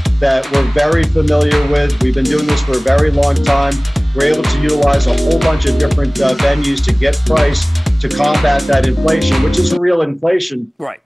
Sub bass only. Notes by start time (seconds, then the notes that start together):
0.06 A#1
0.92 F2
1.52 F1
1.65 A#1
2.01 G#1
2.87 D#2
3.47 D#1
3.61 G#1
3.96 C#2
4.82 G#1
5.42 G#1
5.56 C#2
5.91 E2
6.78 B1
7.37 B1
7.51 E2
7.86 A#1
8.73 F2
8.84 A#2
9.22 F2
9.57 F2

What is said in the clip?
that we're very familiar with. We've been doing this for a very long time. We're able to utilize a whole bunch of different uh, venues to get price to combat that inflation, which is a real inflation, right?